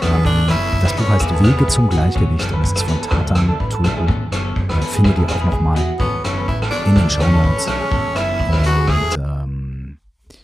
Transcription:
0.01 B1 F#3 A3 B3 D4 A4, cross-stick, closed hi-hat
0.13 G#4
0.23 A1 E3 B3 C#4 D4 A4, kick
0.48 F#1 E3 B3 C#4 E4 A4 C#5, cross-stick, closed hi-hat
0.62 B3 C#4 A4
0.73 F#1, kick
0.85 B4, cross-stick
0.96 E3 B3 C#4 A4, closed hi-hat
1.10 G#4
1.20 E1 B3 E4 G#4, muted clean electric guitar stroke, kick, cross-stick
1.33 B3 E4 G#4 A4
1.44 G#4, cross-stick, closed hi-hat
1.57 B3 E4 G#4 B4
1.68 B1 G#4, kick
1.91 G#1 E3 B3 F#4 G#4, closed hi-hat
2.15 A1 E3 B3 C#4 C#5, muted clean electric guitar stroke, kick
2.39 F#1 E3 B3 C#4 A4, cross-stick, closed hi-hat
2.50 B3 C#4 A4 B4
2.64 F#1, kick
2.76 A4, cross-stick
2.87 E3 B3 C#4 A4 B4, closed hi-hat
3.01 A4
3.11 D2 F#3 A3 D4 A4, kick, cross-stick
3.24 A3 D4 A4
3.35 cross-stick, closed hi-hat
3.48 A3 D4 A4
3.60 A1 B4, kick
3.73 A4
3.84 A#1 F#3 A3 D4 A4, cross-stick, closed hi-hat
3.97 G#4
4.06 A1 E3 B3 C#4 A4, muted clean electric guitar stroke, kick
4.31 F#1 E3 B3 C#4 A4 C#5, cross-stick, closed hi-hat
4.45 B3 C#4 A4
4.56 F#1, kick
4.69 B4, cross-stick
4.79 E3 B3 C#4 A4, closed hi-hat
4.94 G#4
5.04 E1 E3 B3 E4 G#4, kick, cross-stick
5.16 B3 E4 G#4 A4
5.28 G#4, cross-stick, closed hi-hat
5.40 B3 E4 G#4 B4
5.52 B1 G#4, kick
5.75 E2 E3 B3 E4 F#4 G#4, closed hi-hat
5.99 A1 E3 B3 C#4 A4 C#5, kick
6.24 F#1 E3 B3 C#4 A4, cross-stick, closed hi-hat
6.37 B3 C#4 A4 B4
6.48 A1 E4, kick
6.62 A4, cross-stick
6.71 E3 B3 C#4 D4 A4 C#5, closed hi-hat
6.85 A4
6.96 D2 F#3 A3 D4 A4, kick, cross-stick
7.08 A3 D4 A4
7.20 C#4, cross-stick, closed hi-hat
7.32 A3 D4 A4
7.44 A1 B4, kick
7.58 A4
7.66 B1 F#3 A3 C#4 D4 A4, cross-stick, closed hi-hat
7.80 G#4
7.90 A1 E3 B3 C#4 A4, kick
8.15 F#1 B3 C#4 E4 A4 E5, cross-stick, closed hi-hat
8.29 B3 C#4
8.39 B1, kick
8.53 B4, cross-stick
8.63 E3 B3 C#4 F#4 A4, closed hi-hat
8.76 G#4
8.87 E1 E3 B3 E4 G#4, kick, cross-stick
9.00 B3 E4 G#4 A4
9.11 G#4, cross-stick, closed hi-hat

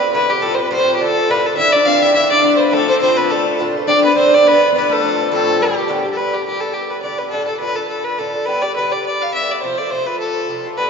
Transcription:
Already playing: B4
0.01 D3 B3 E4
0.13 G2 D3 B3 E4 B4
0.29 D3 B3 E4 G4
0.41 A2 F3 C4 F4 A4
0.55 F4 C5
0.60 F3 C4 B4
0.71 A2 F3 C4 F4 C5
0.96 A2 G4
1.00 D3 A3 F4 A4
1.17 D3 A3 F4
1.28 A2 D3 A3 F4 B4
1.43 D3 A3 F4 A4
1.56 G2 D3 C4 D4 E4 F4 E5
1.72 D3 C4 D4 D5
1.85 G2 D3 C4 D4 F4 F5
2.02 E4 E5
2.14 G2 D3 B3 E4 E5
2.29 D3 B3 D4 E4 D5
2.41 G2 D3 B3 E4
2.57 B3 E4 B4 C5
2.61 D3
2.71 A2 F3 A3 C4 F4 A4
2.88 F3 C4 F4 C5
3.00 A2 F3 C4 F4 C5
3.17 B3 B4
3.29 A2 D3 A3 F4 A4
3.46 D3 A3 F4
3.59 A2 D3 A3 F4
3.76 D3 A3 F4
3.87 G2 D3 C4 D4 D5
4.03 D3 B3 C4 D4 B4
4.15 G2 D3 C4 D4 C5
4.30 D4 D5
4.45 G2 D3 B3 E4 B4
4.62 D3 B3 E4
4.72 G2 D3 B3
4.77 B3 E4 B4
4.89 A3 B3 E4 A4
4.94 D3
5.03 A2 F3 C4 F4
5.20 F3 C4 F4
5.31 A2 F3 A3 C4 F4 A4
5.59 A2 D3 G3 B3 G4
5.77 D3 B3 G4
5.88 A2 D3 B3 G4
6.05 D3 B3 G4
6.13 A4 B4
6.18 G2 D3 B3 G4
6.33 D3 B3 G4
6.46 G2 D3 B3 G4
6.61 D3 B3 G4 A4
6.74 G4
6.90 B4
7.03 G2 D3 B3 G4 D5
7.18 D3 B3 G4 B4
7.30 A2 D3 D4 F4 A4
7.47 D3 D4 F4 A4
7.59 A2 D3 D4 F4 B4
7.75 D3 D4 F4 A4
7.88 A4
8.04 B4
8.18 A2 D3 D4 F4 A4
8.33 D3 D4 F4
8.46 G2 D3 B3 G4 B4
8.62 B3 G4 D5
8.66 D3
8.76 G2 D3 B3 G4 B4
8.91 D3 B3 G4 D5
9.06 D5
9.22 F5
9.33 G2 D3 B3 G4 E5
9.49 D3 B3 G4 D5
9.62 C3 F3 A3 F4 C5
9.78 F3 A3 F4 D5
9.90 C3 F3 A3 F4 C5
10.06 F3 A3 F4 B4
10.20 A4
10.48 C3 F3 A3 F4
10.66 F3 A3 F4
10.77 G2 D3 B3 G4 B4

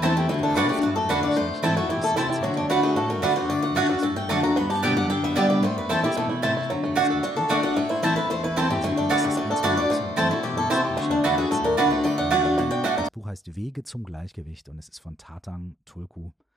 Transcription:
Already playing: E2 E4 A4
0.02 E3 A3 C4 E4 A4 C5 A5
0.17 E4 G4
0.29 D3 A3 F#4
0.43 D4 A4
0.55 D3 A3 D4 F#4 B4 D5 F#5
0.69 A3 D4 F#4 G4
0.82 A2 F#4
0.96 A3 A4
1.09 D3 A3 D4 F#4 B4 D5 F#5
1.23 F#4 D5
1.36 A2 A3 C5
1.62 E3 A3 C4 E4 A4 C5 A5
1.77 A3 C4 E4 F#4
1.89 B2 E4 G4
2.03 A3 A4
2.16 C3 C4 E4 F#4 C5 A5
2.30 E4 G4
2.43 D3 F#3 F#4
2.57 A3 D4
2.69 D3 A3 D4 F#4 B4 D5 F#5
2.83 A3 G#4
2.96 A2 F#4 A4
3.10 A3 A#4
3.22 D3 A3 D4 F#4 B4 D5 F#5
3.36 D4 F#4 C5
3.50 D3 A3 D5
3.62 F#4 F#5
3.75 D3 A3 D4 F#4 A4 D5 E5 F#5
3.89 D4 F#4 F5
4.03 A2 A4 F#5
4.16 A3 G5
4.29 D3 A3 D4 F#4 A4 D5 F#5 A5
4.43 D4 F#4 A#5
4.56 G2 B3 B5
4.70 G4 A5
4.83 D3 G3 B3 G4 A4 D5 G5
4.97 G4 F#5
5.10 D3 A4 G5
5.24 B3 E5
5.36 D3 G3 B3 G4 A4 D5 G5
5.50 G4 B4
5.63 A2 A3 C5
5.78 B4
5.89 E3 A3 C4 E4 A4 C5 A5
6.03 C4 E4 G4
6.17 B2 A3 A4
6.29 E4
6.42 C3 A3 C4 E4 C5 A5
6.57 E4
6.70 D3 F#3
6.84 A3
6.96 D3 A3 D4 F#4 D5 F#5
7.10 A4
7.23 A2 D4 F#5
7.36 F#4 A4
7.49 D3 A3 D4 F#4 A4 D5 F#5
7.63 D4 F#4 F#5
7.76 A2 A3 E5
7.89 E4 C5
8.03 E3 A3 C4 E4 A4 C5 A5
8.16 C4 E4 A4 B4
8.30 E2 A3 C5
8.44 E4 B4
8.56 E3 A3 C4 E4 A4 C5 A5
8.70 A3 C4 E4 G4
8.83 D3 A3 F#4
8.97 D4 A4
9.09 D3 A3 D4 F#4 A4 B4 D5 F#5
9.24 F#4 G4
9.37 A2 A3 F#4
9.50 D4 A4
9.63 D3 A3 D4 F#4 B4 D5 F#5
9.76 A3 D4 F#4 D5
9.90 A2 A3 C5
10.16 E3 A3 C4 E4 A4 C5 A5
10.30 C4 E4 F#4
10.43 B2 A3 G4
10.57 E4 A4
10.70 C3 C4 E4 F#4 C5 A5
10.84 A3 G4
10.97 D3 A3 F#4
11.10 D4
11.24 D3 A3 D4 F#4 A4 B4 D5 F#5
11.38 D4 F#4 G#4
11.51 A2 A3 A4
11.64 D4 A#4
11.77 D3 A3 D4 F#4 B4 D5 F#5
11.91 A3 D4 F#4 C5
12.04 D3 A3 D5
12.18 D4 F#5
12.31 D3 A3 D4 F#4 D5 E5 F#5
12.44 D4 F#4 F5
12.58 B2 F#4 F#5
12.71 D4 G5
12.84 A2 A3 F#4 D5 F#5 A5
12.97 D4 A#5

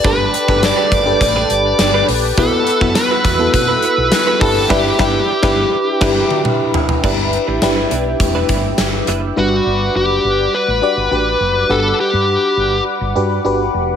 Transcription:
Already playing: D4 G4 A4 B4 G5 A5 D6
0.04 G1 A3 D4 G4 A4 B4 D5, kick
0.19 muted clean electric guitar stroke
0.34 muted clean electric guitar stroke, closed hi-hat
0.48 G1 A3 D4 G4 A4 B4, kick
0.63 D5, muted clean electric guitar stroke, snare, closed hi-hat, tambourine
0.77 A3 D4 G4 B4
0.92 G1 A3 D4 G4 B4, kick, closed hi-hat
1.06 D4 G4 A4 B4, muted clean electric guitar stroke
1.21 A1 D5, muted clean electric guitar stroke, kick, closed hi-hat
1.36 A3 D4 G4 B4
1.50 G1, muted clean electric guitar stroke, closed hi-hat
1.66 muted clean electric guitar stroke
1.79 G1, muted clean electric guitar stroke, snare, closed hi-hat, tambourine
1.94 A3 D4 G4 B4
2.08 A#1, muted clean electric guitar stroke, open hi-hat
2.24 muted clean electric guitar stroke
2.37 B1 B3 E4 F#4 A4 B4 E5 F#5 E6, kick, closed hi-hat
2.53 muted clean electric guitar stroke
2.67 muted clean electric guitar stroke, closed hi-hat
2.81 F#2 B3 E4 F#4 B4, kick
2.95 B4, snare, closed hi-hat, tambourine
3.11 B3 E4 F#4 B4
3.25 E2 B3 E4 F#4 B4, kick, closed hi-hat
3.39 B3 E4 F#4 A4, muted clean electric guitar stroke
3.53 B2 B4, muted clean electric guitar stroke, kick, closed hi-hat
3.68 B3 E4 F#4 B4
3.82 B3 E4 F#4 B4, closed hi-hat
3.98 B1, muted clean electric guitar stroke
4.12 muted clean electric guitar stroke, snare, closed hi-hat, tambourine
4.27 B3 E4 F#4 B4
4.41 G1 D4 E4 G4 A4 B4 G5 D6, muted clean electric guitar stroke, kick, open hi-hat
4.56 muted clean electric guitar stroke
4.70 G1 B3 D4 E4 G4 B4, kick, snare, crash
4.99 G1 B3 D4 E4 G4 B4, kick, snare
5.43 G1 B3 D4 E4 G4 B4, kick, snare
6.01 G1 B3 D4 E4 G4 B4, kick, snare, crash
6.31 high tom
6.45 mid tom
6.74 floor tom
6.89 floor tom
7.04 G1 G3 D4 E4 G4 B4 E5 G5 D6, kick, crash
7.33 muted clean electric guitar stroke, closed hi-hat
7.47 A1 G3 D4 E4 B4
7.62 G1 D4 E4 G4 B4, muted clean electric guitar stroke, snare, closed hi-hat
7.76 G3 D4 E4 B4
7.91 B1 G3 D4 E4 B4, closed hi-hat
8.06 muted clean electric guitar stroke
8.20 E1, muted clean electric guitar stroke, kick, closed hi-hat
8.35 G3 D4 E4 B4
8.49 G1 G3 D4 E4 B4, kick, closed hi-hat
8.64 muted clean electric guitar stroke
8.78 G1, muted clean electric guitar stroke, snare, closed hi-hat
8.94 muted clean electric guitar stroke
9.07 F#1 G3 D4 E4 B4, closed hi-hat
9.23 muted clean electric guitar stroke
9.36 G1 G3 D4 F#4 B4 D5 F#5 D6
9.66 G1
9.95 F#1 G4
10.24 G1
10.54 B4
10.68 A1
10.82 D4 F#4 G4 D5
10.97 G1
11.11 A1 D4 F#4 G4 B4
11.40 F#1
11.69 G1 D4 G4 A4 B4 F#5
12.00 G4
12.13 G2
12.57 G1
13.01 G1
13.15 G2 D4 F#4 G4 B4
13.45 G1 D4 F#4 G4 B4
13.74 F1

